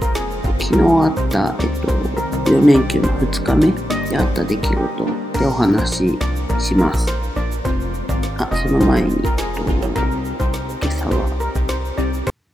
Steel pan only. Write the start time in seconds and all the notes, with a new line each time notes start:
0.02 A#4
0.15 G#4
0.73 A#4
1.17 C5
1.59 D5
1.88 C5
2.17 A#4
2.46 C5
2.75 D5
3.03 C5
3.48 D5
3.90 D#5
4.19 C5
4.63 A#4
4.77 G4
5.34 A#4
5.78 C5
6.21 D5
6.49 A#4
6.78 A#4
7.07 C5
7.36 D5
7.65 C5
8.09 D5
8.51 D#5
8.80 C5
9.25 A#4
9.38 G#4
9.96 A#4
10.40 C5
10.82 D5
11.11 C5
11.40 A#4
11.69 C5
11.98 D5
12.27 C5